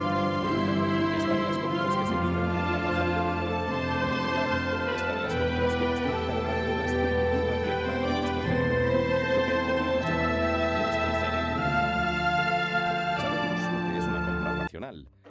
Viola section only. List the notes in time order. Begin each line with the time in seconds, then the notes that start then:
Already playing: F4
0.45 E4
1.70 F4
1.90 G4
2.09 F4
3.48 A4
3.68 C5
4.88 B4
5.09 A4
5.27 B4
6.06 A4
6.85 G4
7.24 A4
7.64 B4
7.84 C5
8.05 D5
8.24 B4
8.43 C5
10.02 E5
11.60 F5
13.18 D5